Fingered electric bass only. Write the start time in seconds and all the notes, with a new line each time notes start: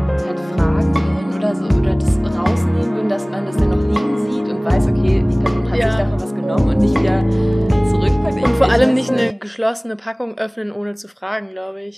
Already playing: C#2
0.58 D#2
1.70 C#2
2.46 F2
3.59 C#2
4.70 A#1
5.84 G#1
6.58 A#1
6.96 A1
7.70 G#1
8.45 C2